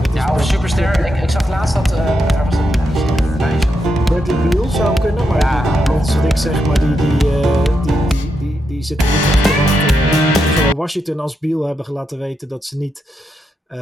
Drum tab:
CC |----------------|----------------|----------------|----------------|
HH |----------------|----------------|----------------|----------------|
SD |----------------|----------------|----------------|----------------|
T2 |------o------ooo|--------------oo|--------------oo|--------------oo|
FT |o-oo--o-o--oo---|oo-o--o-oo-oo---|oo-o--o-oo-oo---|oo-o--o-oo-oo---|
BD |o---o---o---o---|o---o---o---o---|o---o---o---o---|o---o---o---o---|

CC |--------x-------|x---------------|
HH |----------------|--x-x-x-x-x-xxx-|
SD |----------------|----o-----o-o---|
T2 |------o---------|----------------|
FT |o-oo--o---------|----------------|
BD |o---o---o-------|o--o----o-------|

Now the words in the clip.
Dat is Ja, of superster. Ik, ik zag laatst dat. eh, waar was dat lijstje? Ik had het lijstje gevonden. Bradley Beal zou kunnen, maar Ja, die, nou, dat is wat ik zeg, maar die, die, eh, die, die, die, die zitten niet echt te wachten. eh, zowel Washington als Beal hebben laten weten dat ze niet,